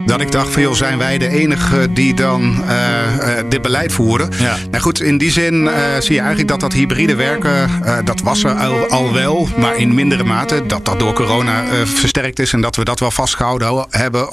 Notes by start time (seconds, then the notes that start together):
Already playing: F#3
0.11 C#3
0.54 D#3
1.00 F3
1.46 F3
1.91 F#3
2.85 C#3
3.32 A#2
3.76 F#2
5.61 A#3
6.05 G#3
6.51 F#3
6.96 G#3
7.18 A#3
7.39 F3
7.84 F3
8.05 F#3
8.26 G#3
8.69 A#3
8.90 B3
9.11 F#3
9.53 A#3
9.78 G#3
9.98 F#3
10.43 A#3
10.64 G#3
10.86 A#3
11.30 B3
11.72 C#4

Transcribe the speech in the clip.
Dat ik dacht van joh, zijn wij de enige die dan uh, uh, dit beleid voeren. Ja. Nou goed, in die zin uh, zie je eigenlijk dat dat hybride werken. dat was er al, al wel. Maar in mindere mate. Dat dat door corona uh, versterkt is en dat we dat wel vastgehouden hebben.